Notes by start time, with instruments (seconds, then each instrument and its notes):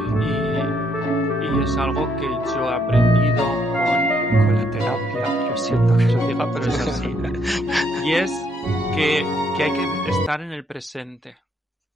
Already playing: harp F#2 F#3 D4 F#4 A4 D5 F#5 A5
0.00 harp A3
0.09 double bass section A1, cello section A2, harp A2, clarinet A4
0.22 harp E3
0.33 harp A3
0.46 harp C#4
0.56 viola section C#4, clarinet G4, harp A4, violin section E5 A5
0.70 harp C#4
0.81 harp C#5
0.93 clarinet A4, harp A5
1.03 viola section C#4, harp C#5, violin section E5 A5
1.17 harp A4
1.29 harp C#4, clarinet G4
1.41 harp A3
1.52 double bass section C#2, cello section C#3, harp C#3, clarinet F#4
1.63 harp C#4
1.75 harp A3
1.86 harp E4
1.98 viola section E4, clarinet E4, harp A4, violin section E5 A5
2.10 harp E4
2.22 clarinet F#4, harp E5
2.34 harp A5
2.45 viola section E4, clarinet G4, violin section E5 A5, harp E5
2.57 harp A4
2.68 harp E4
2.81 harp A3
2.92 double bass section A#1, harp A#2, cello section A#2, clarinet D#5
3.04 harp F3
3.15 harp C#4
3.27 harp F4
3.37 viola section C#4, harp A#4, clarinet C#5, violin section F5 A#5
3.51 harp C#5
3.62 harp F5
3.74 clarinet F5, harp A#5
3.85 viola section C#4, harp F5, violin section F5 A#5
3.98 harp C#5
4.09 harp A#4, clarinet D#5
4.20 harp F4
4.32 double bass section G#1, harp G#2, cello section G#2, clarinet C#5
4.44 harp G#3
4.56 harp C#4
4.68 harp F4
4.79 viola section C#4, harp B4, clarinet B4, violin section F5 B5
4.91 harp C#5
5.03 harp F5
5.15 clarinet D#5, harp B5
5.25 viola section C#4, violin section F5 B5, harp F5
5.39 harp C#5
5.49 harp B4, clarinet C#5
5.61 harp F4
5.72 double bass section A#1, cello section A#2, harp A#2, clarinet A#4
5.85 harp A#3
5.97 harp C#4
6.07 harp F#4, clarinet B4
6.19 viola section C#4, harp A#4, clarinet C#5, violin section F#5 C#6
6.32 harp C#5
6.44 harp F#5
6.54 clarinet A#4, harp A#5
6.66 double bass section B1, cello section B2, harp B2, viola section D#4, clarinet G#4, violin section F#5 G#5
6.80 harp F#3
6.93 harp G#3
7.03 clarinet F#4, harp F#4
7.15 double bass section C#2, harp C#3, cello section C#3, clarinet F4
7.28 harp C#4
7.41 harp G#3
7.53 harp F4
7.66 viola section C#4, harp C#5, violin section G#5 A#5
7.79 harp G#4
7.91 harp F5
8.04 harp C#6
8.15 viola section C#4, harp F5, violin section G#5
8.28 harp G#4
8.41 harp C#5
8.51 harp F4, violin section B5
8.63 double bass section F#1, harp F#2, cello section F#2, bassoon C#3, clarinet F#4, violin section F#5, flute section F#5, oboe C#6
8.80 harp C#3
8.96 harp F#3
9.01 clarinet G#4, flute section G#5, violin section G#5
9.12 viola section C#4 F#4, harp F#4, clarinet A#4, violin section F#5 A#5 C#6, flute section A#5
9.29 harp C#5
9.45 harp F#4
9.60 viola section C#4 F#4, clarinet C#5, harp C#5, violin section F#5 C#6, flute section C#6
9.77 harp F#4
9.93 harp F#3
10.08 double bass section F#1, harp F#2, cello section F#2, bassoon D#3, clarinet B4, flute section B5, oboe B5, violin section B5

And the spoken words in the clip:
y, es algo que yo he aprendido con, la terapia, lo siento que lo diga, pero es así. Y es que, hay que estar en el presente.